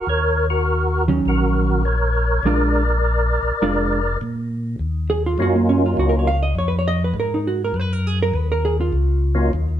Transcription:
0.07 D#2 A#4 C#5
0.50 F#4 A#4
1.08 D#3 F#3 C#4
1.25 A#1 F#4 A#4
1.85 A#4 C#5
2.43 A#1 G#3 D4 F4 A#4 D5
3.42 A#1
3.62 F1 G#3 D4 F4
4.21 A#2
4.79 D#2
5.10 G#4
5.26 F4
5.38 F#2 F#3 A#3 C#4 D#4 F4
5.42 F#4
5.56 A#3
5.69 C#4
5.86 F4
5.97 C#2 F#4
6.09 A#4
6.19 C#5
6.27 F5
6.43 D#5
6.55 F2 C#5
6.68 B4
6.79 C#5
6.88 D#5
7.04 B4
7.14 G#2
7.20 A#4
7.34 D#4
7.47 F#4
7.64 A#4
7.74 F#2
7.80 B4
7.93 A#4
8.07 G#4
8.23 A#4
8.34 D#2 B4
8.52 A#4
8.65 G#4
8.81 F4
8.93 C#2
9.35 F#3 A#3 C#4 D#4 F4
9.53 D#2

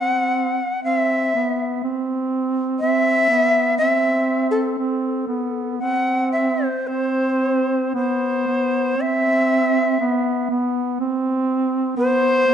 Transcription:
Already playing: C4 F#5
0.84 C4 E5
1.35 B3
1.84 C4
2.80 C4 E5
3.30 B3
3.78 C4 E5
4.51 A4
4.78 C4
5.27 B3
5.79 C4 F#5
6.32 E5
6.66 C5
6.87 C4 C5
7.95 B3 C5
8.48 B3
8.97 C4 E5
10.00 B3
10.49 B3
11.00 C4
11.97 B3 C5
12.47 B3

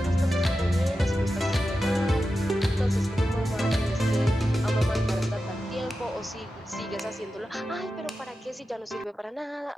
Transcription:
Already playing: G3 C4 F4 C5
0.04 F2, closed hi-hat, shaker
0.18 open hi-hat, tambourine, shaker
0.31 D5, closed hi-hat, shaker
0.45 E5, kick, clap, tambourine, shaker
0.59 F2, closed hi-hat, shaker
0.72 open hi-hat, tambourine, shaker
0.86 closed hi-hat, tambourine, shaker
1.00 G2 G3 D4 E4 B4, kick, tambourine, shaker
1.13 closed hi-hat, shaker
1.27 open hi-hat, tambourine, shaker
1.40 G2 G3 D4 E4 B4 E5, closed hi-hat, tambourine, shaker
1.54 D5, kick, clap, tambourine, shaker
1.68 closed hi-hat, shaker
1.82 G2 B4, open hi-hat, tambourine, shaker
1.95 G3 D4 E4 B4, closed hi-hat, shaker
2.09 A4, kick, tambourine, shaker
2.22 G2, closed hi-hat, tambourine, shaker
2.36 open hi-hat, tambourine, shaker
2.50 G4, closed hi-hat, shaker
2.63 kick, clap, tambourine, shaker
2.77 G2, closed hi-hat, shaker
2.91 open hi-hat, tambourine, shaker
3.04 closed hi-hat, tambourine, shaker
3.18 A2 A3 C4 E4 A4 C5, kick, tambourine, shaker
3.32 closed hi-hat, shaker
3.45 open hi-hat, tambourine, shaker
3.59 A2 A3 C4 E4 C5 E5, closed hi-hat, shaker
3.72 D5, kick, clap, tambourine, shaker
3.86 closed hi-hat, shaker
4.00 A2 C5, open hi-hat, tambourine, shaker
4.13 A3 C4 E4 C5, closed hi-hat, tambourine, shaker
4.27 A4, kick, snare, tambourine, shaker
4.41 A2, snare, closed hi-hat, tambourine, shaker
4.54 snare, open hi-hat, tambourine, shaker
4.68 C5, snare, closed hi-hat, shaker
4.81 D5, kick, snare, tambourine, shaker
4.95 A2, snare, closed hi-hat, shaker
5.09 snare, open hi-hat, tambourine, shaker
5.22 snare, closed hi-hat, shaker
5.36 G3 E4 C5, downlifter
5.91 finger snap
6.72 G3 E4 C5
6.99 finger snap
7.54 A3 G4 C5
8.09 finger snap
8.91 A3 G4 C5

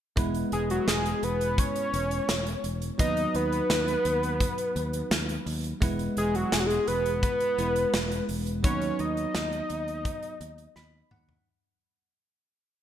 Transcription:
0.16 E1 G#3 B3 E4 B4, kick, closed hi-hat
0.34 closed hi-hat
0.52 E1 G#4, closed hi-hat
0.70 F#4, closed hi-hat
0.87 E1 G#4, snare, closed hi-hat
1.06 closed hi-hat
1.23 E1 B4, closed hi-hat
1.41 closed hi-hat
1.58 C#5, kick, closed hi-hat
1.76 closed hi-hat
1.93 E1, closed hi-hat
2.11 closed hi-hat
2.29 E1, snare, closed hi-hat
2.47 closed hi-hat
2.64 E1, closed hi-hat
2.82 closed hi-hat
2.98 D#2 F#3 B3 D#4 B4 D#5, kick, closed hi-hat
3.17 closed hi-hat
3.34 D#2 B4, closed hi-hat
3.52 closed hi-hat
3.70 D#2, snare, closed hi-hat
3.88 closed hi-hat
4.05 D#2, closed hi-hat
4.23 closed hi-hat
4.40 kick, closed hi-hat
4.58 closed hi-hat
4.76 D#2, closed hi-hat
4.93 closed hi-hat
5.11 D#2, snare, closed hi-hat
5.29 closed hi-hat
5.46 D#2, open hi-hat
5.64 closed hi-hat
5.81 E1 G#3 B3 E4 B4, kick, closed hi-hat
5.99 closed hi-hat
6.17 E1 G#4, closed hi-hat
6.35 F#4, closed hi-hat
6.52 E1 G#4, snare, closed hi-hat
6.60 F#4
6.66 G#4, closed hi-hat
6.88 E1 B4, closed hi-hat
7.06 closed hi-hat
7.23 B4, kick, closed hi-hat
7.40 closed hi-hat
7.58 E1 G#3 B3 E4 B4, closed hi-hat
7.76 closed hi-hat
7.94 E1, snare, closed hi-hat
8.11 closed hi-hat
8.29 E1, open hi-hat
8.47 closed hi-hat
8.63 D#2 F#3 B3 D#4 B4 C#5, kick, closed hi-hat
8.81 closed hi-hat
8.99 D#2 D#5, closed hi-hat
9.17 closed hi-hat
9.35 D#2, snare, closed hi-hat
9.53 closed hi-hat
9.70 D#2, closed hi-hat
9.88 closed hi-hat
10.05 kick, closed hi-hat
10.23 closed hi-hat
10.41 D#2, closed hi-hat
10.58 closed hi-hat
10.76 D#2 B5, snare
11.11 D#2 F#5, mid tom
11.29 floor tom

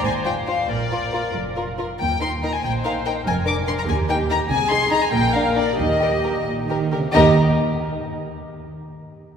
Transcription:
0.03 G#1 G#2 C5 G#5
0.25 F4 C5 G5
0.47 F4 C5 F5
0.68 A#1 A#2 A#4 D5
0.91 F4 A#4
1.13 F4 A#4
1.34 F1 F2
1.56 F4 A#4
1.79 F4 A#4
1.99 D#2 G5
2.22 D#4 A#4 C6
2.43 D#4 A#4 A#5
2.54 G#5
2.63 A#1 A#2 C5 G5
2.85 D#4 A#4 F5
3.06 D#4 A#4 G5
3.25 F1 F2 A#4 G#5
3.46 D4 A#4 D6
3.67 D4 A#4 C6
3.79 A#5
3.87 D#2 G4 G#5
4.09 D#4 A#4 G5
4.30 D#4 A#4 A#5
4.50 C2 C3 G#4 G#5
4.70 D#4 G#4 C6
4.91 D#4 G#4 A#5
5.03 G#5
5.12 A#1 A#2 A#4 G5
5.34 D4 A#4 F5
5.56 D4 A#4 D5
5.79 D#2 D#3 G4 D#5
6.01 G4 A#4
6.24 G4 A#4
6.46 A#1 A#2
6.69 D#3 G4 A#4
6.91 D3 G4 A#4
7.02 C3
7.13 D#2 D#3 A#3 D#4 G4 A#4 D#5

